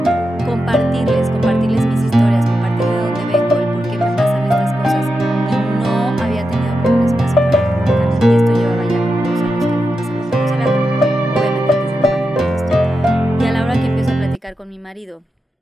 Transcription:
<<
  \new Staff \with { instrumentName = "Felt piano" } { \time 3/4 \key bes \major \tempo 4 = 88 f''4 d''8 c''8 c''8. r16 | r4 c''8. d''16 d''8. f''16 | ees''8 f''8 g''4 r4 | r4 c''8. d''16 d''8 c''8 |
bes'2~ bes'8 r8 | c''8 c''8 d''8 c''8 d''8 d''8 | c''8 ees''8 f''4 r4 | }
  \new Staff \with { instrumentName = "Nylon-string guitar" } { \clef bass \time 3/4 \key bes \major f,8 c8 c'8 c8 a8 c8 | bes,8 f8 f'8 f8 d'8 f8 | c8 g8 ees'8 g8 c'8 g8 | f,8 c8 bes8 c8 f,8 c8 |
bes,8 f8 f'8 f8 d'8 f8 | c8 g8 ees'8 g'8 g8 g'8 | f,8 c8 a8 c'8 c8 c'8 | }
  \new Staff \with { instrumentName = "String section" } { \clef bass \time 3/4 \key bes \major << { <f, a>2. | <bes, d'>2. | <c ees'>2. | <f, bes>2 <a, g>4 |
<bes, d'>2. | <ees d''>2. | <f, a>2. | } \\ { c2. | f2. | g2. | r2 f4~ |
f2. | c'2. | c2. | } >> }
>>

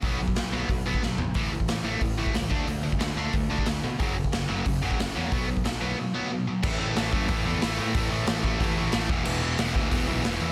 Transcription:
<<
  \new Staff \with { instrumentName = "Distorted electric guitar" } { \clef bass \time 4/4 \key a \major \tempo 4 = 182 <b, fis b>8 <b, fis>8 <b, fis>8 <b, fis b>8 <b, fis>8 <b, fis b>8 <b, fis>8 <b, fis>8 | <a, e a>8 <a, e>8 <a, e>8 <a, e a>8 <a, e>8 <a, e a>8 <a, e>8 <d a d'>8 | <d a>8 <d a>8 <d a>8 <d a d'>8 <d a>8 <d a d'>8 <d a>8 <d a>8 | <fis, cis fis>8 <fis, cis>8 <fis, cis>8 <fis, cis fis>8 <fis, cis>8 <fis, cis fis>8 <fis, cis>8 <fis, cis fis>8 |
<b, fis b>8 <b, fis>8 <b, fis>8 <b, fis b>8 <b, fis>8 <b, fis b>8 <b, fis>8 <b, fis>8 | <a, e a>8 <a, e a>8 <a, e a>8 <a, e a>8 <a, e a>8 <a, e a>8 <a, e a>8 <a, e a>8 | <a, e a>8 <a, e a>8 <a, e a>8 <a, e a>8 <a, e a>8 <a, e a>8 <a, e a>8 <e, b, e>8 | <e, b, e>8 <e, b, e>8 <e, b, e>8 <e, b, e>8 <e, b, e>8 <e, b, e>8 <e, b, e>8 <e, b, e>8 | }
  \new Staff \with { instrumentName = "Picked electric bass" } { \clef bass \time 4/4 \key a \major b,,4 b,,8 b,,8 b,,8 b,,8 b,,8 gis,,8 | a,,4 a,,8 a,,8 a,,8 a,,8 cis,8 d,8 | d,4 d,8 d,8 d,8 d,8 d,8 b,8 | fis,,4 fis,,8 fis,,8 fis,,8 fis,,8 fis,,8 e,8 |
b,,4 b,,8 b,,8 r2 | a,,4 a,,8 fis,8 a,,8 e,8 a,,8 a,8 | a,,4 a,,8 a,,8 a,,4 a,,8 e,,8 | e,,4 e,,8 d,8 e,,8 b,,8 e,,8 e,8 | }
  \new DrumStaff \with { instrumentName = "Drums" } \drummode { \time 4/4 <hho bd>8. bd16 <hho sn>4 <hho bd>8. bd16 sn8 tomfh8 | <hho bd>8. bd16 <hho sn>4 <hho bd>8. bd16 <hho sn>8 bd8 | hho8. bd16 <hho sn>4 <hho bd>8. bd16 <hho sn>4 | <hho bd>8. bd16 <hho sn>4 <hho bd>8. bd16 <hho sn>4 |
<hho bd>8. bd16 <hho sn>4 r4 r4 | <cymc bd>4 <hho sn>8 bd8 <hho bd>4 <hho sn>4 | <hho bd>4 <hho sn>8 bd8 <hho bd>4 <hho sn>8 bd8 | cymc4 <hho sn>8 bd8 <hho bd>4 <hho sn>4 | }
>>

